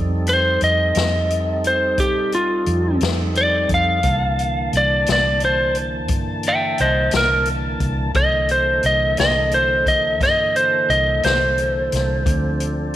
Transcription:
Already playing: fingered electric bass F2, tonewheel organ G3 C4 D#4 A4
0.27 lead electric guitar C5, closed hi-hat
0.61 fingered electric bass F2, lead electric guitar D#5, closed hi-hat
0.95 fingered electric bass F2, snare, closed hi-hat
1.30 closed hi-hat
1.64 lead electric guitar C5, closed hi-hat
1.98 fingered electric bass C2, lead electric guitar G4, kick, closed hi-hat
2.32 lead electric guitar F4, closed hi-hat
2.66 fingered electric bass F2, closed hi-hat
3.01 fingered electric bass F2, snare, closed hi-hat
3.35 lead electric guitar D5, closed hi-hat
3.69 fingered electric bass F2, kick, closed hi-hat
3.74 lead electric guitar F5
4.03 fingered electric bass C2, tonewheel organ D3 E3 A#3 A5, kick, closed hi-hat
4.39 closed hi-hat
4.73 fingered electric bass C2, closed hi-hat
4.77 lead electric guitar D5
5.06 fingered electric bass C2, snare, closed hi-hat
5.12 lead electric guitar D5
5.40 closed hi-hat
5.45 lead electric guitar C5
5.75 closed hi-hat
6.08 fingered electric bass G2, kick, closed hi-hat
6.43 closed hi-hat
6.48 lead electric guitar E5 G5
6.78 fingered electric bass C2, lead electric guitar C5 D#5, closed hi-hat
7.11 fingered electric bass C2, snare, closed hi-hat
7.17 lead electric guitar A#4
7.45 closed hi-hat
7.80 fingered electric bass C2, kick, closed hi-hat
8.15 fingered electric bass C2, tonewheel organ D3 E3 A#3 A4, lead electric guitar D#5, kick, closed hi-hat
8.49 lead electric guitar C5, closed hi-hat
8.83 fingered electric bass C2, lead electric guitar D#5, closed hi-hat
9.17 fingered electric bass C2, lead electric guitar D#5, snare, closed hi-hat
9.51 lead electric guitar C5, closed hi-hat
9.86 lead electric guitar D#5, kick, closed hi-hat
10.21 fingered electric bass G2, lead electric guitar D#5, kick, snare, closed hi-hat
10.56 lead electric guitar C5, closed hi-hat
10.89 fingered electric bass C2, lead electric guitar D#5, closed hi-hat
11.23 fingered electric bass C2, lead electric guitar C5, snare, closed hi-hat
11.58 closed hi-hat
11.92 fingered electric bass C2, snare, closed hi-hat
12.25 fingered electric bass D2, tonewheel organ F3 C4 D4 A4, kick, closed hi-hat
12.60 closed hi-hat

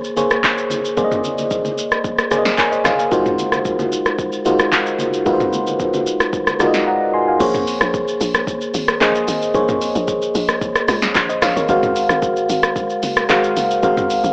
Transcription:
Already playing: fm electric piano A#3 G#4 C5 C#5
0.04 shaker
0.16 fm electric piano A#3 G#4 C5 C#5, high conga, shaker
0.31 cross-stick, shaker
0.44 kick, clap, shaker
0.58 shaker
0.70 high conga, shaker
0.85 shaker
0.97 fm electric piano A#3 G#4 C5 D5, kick, low conga, shaker
1.04 fm electric piano D#5
1.11 mid tom, shaker
1.24 high conga, shaker
1.38 high conga, shaker
1.51 kick, low conga, shaker
1.65 high conga, shaker
1.78 shaker
1.92 cross-stick, shaker
2.04 kick, shaker
2.18 cross-stick, shaker
2.31 fm electric piano A#3 G#4 C5 D5, cross-stick, high conga, shaker
2.38 fm electric piano D#5
2.45 snare, shaker
2.58 fm electric piano A#4 C#5 G#5, kick, clap, shaker
2.72 fm electric piano C5 D#5, shaker
2.84 fm electric piano C#5 D#5 F5, cross-stick, snare, high conga, shaker
2.99 fm electric piano F5 G#5, shaker
3.11 fm electric piano G#3 D#4 F4 F#4 A#4 C5, kick, low conga, shaker
3.26 mid tom, shaker
3.38 high conga, shaker
3.52 cross-stick, high conga, shaker
3.65 kick, low conga, shaker
3.79 high conga, shaker
3.92 shaker
4.06 cross-stick, shaker
4.19 kick, shaker
4.33 shaker
4.45 fm electric piano G#3 D#4 F4 F#4 A#4 C5, high conga, shaker
4.59 cross-stick, shaker
4.72 kick, clap, shaker
4.86 shaker
4.99 high conga, shaker
5.14 shaker
5.25 fm electric piano G#3 D#4 F4 F#4 A#4 B4, kick, low conga, shaker
5.33 fm electric piano C5
5.40 mid tom, shaker
5.53 high conga, shaker
5.67 high conga, shaker
5.80 kick, low conga, shaker
5.94 high conga, shaker
6.07 shaker
6.20 cross-stick, shaker
6.33 kick, shaker
6.47 cross-stick, high conga, shaker
6.59 fm electric piano G#3 D#4 F4 F#4 A#4 D5, cross-stick, high conga, shaker
6.67 fm electric piano D#5
6.74 snare, shaker
6.87 fm electric piano F#5 A#5
7.13 fm electric piano G#5 C6
7.28 fm electric piano F5 G#5
7.40 log drum bass A#1, fm electric piano A#3 G#4 C5 C#5, kick, crash, shaker
7.54 mid tom, shaker
7.67 open hi-hat, shaker
7.81 log drum bass A#1, cross-stick, shaker
7.94 kick, shaker
8.08 shaker
8.21 log drum bass A#1, open hi-hat, shaker
8.34 cross-stick, shaker
8.47 kick, shaker
8.61 shaker
8.74 log drum bass G#1, open hi-hat, shaker
8.88 cross-stick, shaker
9.00 log drum bass A#1, fm electric piano A#3 G#4 C5 D#5, kick, clap, shaker
9.15 shaker
9.28 log drum bass G#1, open hi-hat, shaker
9.42 shaker
9.54 log drum bass A#1, fm electric piano A#3 G#4 C5 C#5, kick, shaker
9.69 mid tom, shaker
9.82 open hi-hat, shaker
9.95 log drum bass A#1, shaker
10.08 kick, shaker
10.22 shaker
10.35 log drum bass A#1, open hi-hat, shaker
10.49 cross-stick, shaker
10.61 kick, shaker
10.75 cross-stick, shaker
10.88 log drum bass C#2, cross-stick, open hi-hat, shaker
11.02 snare, shaker
11.15 log drum bass A#1, kick, clap, shaker
11.29 fm electric piano C5 D#5, shaker
11.42 log drum bass A#1, fm electric piano C#5 F5, cross-stick, snare, open hi-hat, shaker
11.56 log drum bass G#1, fm electric piano A#4 C#5, shaker
11.68 log drum bass G#1, fm electric piano G#3 F#4 A#4 C5 F5, kick, shaker
11.83 mid tom, shaker
11.96 open hi-hat, shaker
12.09 log drum bass G#1, cross-stick, shaker
12.22 kick, shaker
12.36 shaker
12.49 log drum bass G#1, open hi-hat, shaker
12.63 cross-stick, shaker
12.76 kick, shaker
12.90 shaker
13.03 log drum bass F#1, open hi-hat, shaker
13.17 cross-stick, shaker
13.29 log drum bass G#1, fm electric piano G#3 F#4 A#4 C5 F5, kick, clap, shaker
13.44 shaker
13.56 log drum bass F#1, open hi-hat, shaker
13.71 shaker
13.83 log drum bass G#1, fm electric piano G#3 F#4 A#4 C5 F5, kick, shaker
13.97 mid tom, shaker
14.10 open hi-hat, shaker
14.24 log drum bass G#1, shaker

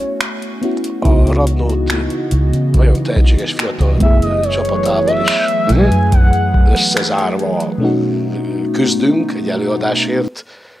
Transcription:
Already playing: analog synth pad A3 C#4 F#4, fm electric piano B3 C#4 E4 F#4, soft synth lead C#5
0.00 closed hi-hat
0.21 finger snap, closed hi-hat
0.42 closed hi-hat
0.62 fm electric piano B3 C#4 E4 F#4, closed hi-hat
0.84 closed hi-hat
1.02 fingered electric bass C#2, analog synth pad C#3 E3 B3 D#5, fm electric piano B3 D#4, kick, closed hi-hat
1.07 fm electric piano E4 F#4
1.27 closed hi-hat
1.47 closed hi-hat
1.70 closed hi-hat
1.90 finger snap, closed hi-hat
2.10 closed hi-hat
2.31 fingered electric bass C#2, closed hi-hat
2.53 fingered electric bass C#3, closed hi-hat
2.74 kick, closed hi-hat
2.95 closed hi-hat
3.16 kick
3.38 closed hi-hat
3.59 finger snap, closed hi-hat
3.80 fingered electric bass C#2, closed hi-hat
3.98 fingered electric bass F#1, analog synth pad F#3 A3 G#4 B4, fm electric piano G#3 B3, soft synth lead E5, kick, closed hi-hat, open hi-hat
4.03 fm electric piano A3 E4 G#4
4.22 soft synth lead D#5, closed hi-hat
4.43 soft synth lead C#5, closed hi-hat
4.65 closed hi-hat
4.86 closed hi-hat
5.07 soft synth lead E5, closed hi-hat
5.28 finger snap, closed hi-hat
5.48 closed hi-hat
5.69 fingered electric bass B1, soft synth lead G#5, closed hi-hat
5.91 fingered electric bass F#2, closed hi-hat
6.12 soft synth lead F#5, kick, closed hi-hat
6.33 closed hi-hat
6.54 kick
6.76 closed hi-hat
6.97 finger snap, closed hi-hat
7.18 closed hi-hat
7.39 closed hi-hat
7.60 closed hi-hat
7.78 fm electric piano B2 A3 C#4, analog synth pad A3 B3 D#4
7.83 fm electric piano D#4 F#4

